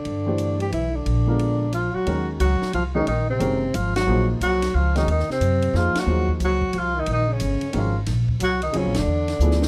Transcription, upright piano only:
0.26 E3 A3 D4 G4 C5
1.27 G#3 B3 D4 F4 A#4
2.06 D#3 G#3 C#4 F#4 A#4
2.95 D#3 G#3 C#4 F#4 A#4
3.39 D#3 G#3 C#4 F#4 A#4
4.07 F3 A#3 D#4 G#4 C5
4.95 D#3 G#3 C#4 F#4 A#4
5.74 F3 A#3 D#4 G#4 C5
6.06 F3 A#3 D#4 G#4 C5
7.73 D#3 G#3 C#4 F#4 A#4
8.73 C#3 F#3 C4 F4 G#4
9.41 F3 B3 D4 E4 G#4

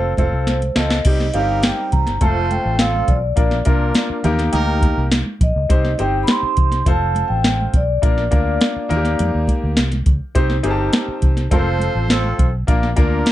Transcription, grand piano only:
Already playing: C4 F4 A4
0.19 C4 F4 A4
0.76 C4 F4 A4
1.06 G3 C4 D#4 G4
1.34 G3 C4 D#4 G4
2.21 A3 C4 F4 A4
3.36 A#3 D4 F4 A#4
3.65 A#3 D4 F4 A#4
4.24 A#3 D#4 G4 A#4
5.69 C4 D#4 G4 C5
5.99 C4 D#4 G4 C5
6.86 C4 F4 A4 C5
8.02 A#3 D4 F4 A#4
8.31 A#3 D4 F4 A#4
8.89 A#3 D#4 F4 A#4
8.96 G4
10.35 C4 D#4 G4 C5
10.63 C4 D#4 G4 G#4
10.71 A5
11.51 C4 F4 A4 A#4
11.59 C5
12.67 A#3 D4 F4 A#4
12.96 A#3 D4 F4 A#4

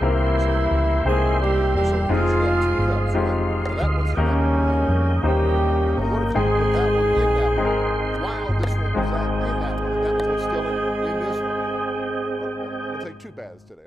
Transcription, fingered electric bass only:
0.01 C2
0.71 C#2
1.05 C2
1.74 E1
2.09 F1
2.78 G1
3.13 F1
3.82 D2
4.17 D#2
4.88 F2
5.23 D#2
5.98 G1
6.35 G#1
7.16 A#1
7.58 G#1
8.49 G1
8.97 G#1

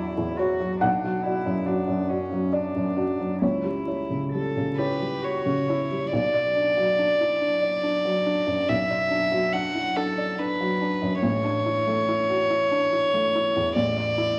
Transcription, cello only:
Already playing: E4
0.38 F#4
0.80 D4
1.22 E4
1.66 D4
2.09 C#4
2.54 D4
3.43 E4
4.33 A4
4.79 G4
5.22 F#4
5.68 E4
6.12 F#3
11.22 E3

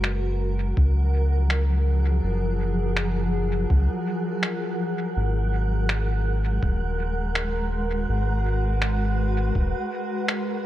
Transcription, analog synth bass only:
Already playing: F#1
0.77 C#2
2.23 F#1
3.70 C#2
5.17 G#1
6.63 D#1
8.09 G#1
9.55 D#1

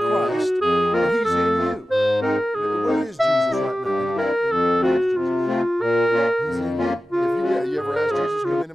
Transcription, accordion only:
Already playing: A#2
0.28 A#3 D#4 F#4
0.61 F2
0.93 A#3 C4 F4
1.24 F2
1.57 A3 C4 F4
1.89 G#2
2.21 G#3 C4 D#4
2.54 G#2
2.87 G#3 C4 D#4
3.19 C3
3.51 G3 C4 E4
3.83 G2
4.16 G3 C4 E4
4.48 F2
4.82 A3 C4 F4
5.15 C3
5.47 A3 C4 F4
5.80 A#2
6.13 A#3 C#4 F4
6.44 F2
6.78 A#3 C#4 F4
7.11 C#3
7.43 G#3 C#4 F4
7.75 G#2
8.11 G#3 C#4 F4
8.42 C#3

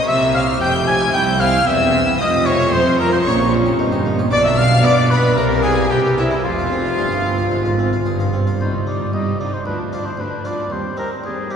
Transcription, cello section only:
0.09 C3
0.62 F2
1.14 C2
1.68 E2
2.21 F2
2.73 F3
3.26 A#2
3.79 G2
4.32 B2
4.85 B3
5.38 C3
5.91 C3
6.46 F2
7.00 G2
7.53 G#2
8.07 G2
8.60 C2
9.13 C2
9.66 D2
10.18 D2
10.72 D#2
11.24 D#2

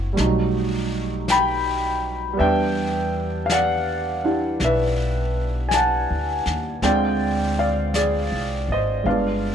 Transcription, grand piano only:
Already playing: A3 C4 E4 F#4
0.13 G3 A3
0.20 F#3 D#4
1.30 G5 B5
2.33 G3 B3
2.39 D4 E5 G5
3.46 F5
3.52 D5 F#5
4.24 D4 E4 G4
4.64 B4 E5
5.69 G#5
5.74 F#5 A5
6.83 D3 G#3 C4 F4 D5 G5
7.59 D5 F5
7.95 G#4 D5
8.72 C5 D#5
9.04 G#3 B3 D4 F5
9.08 F4 D5

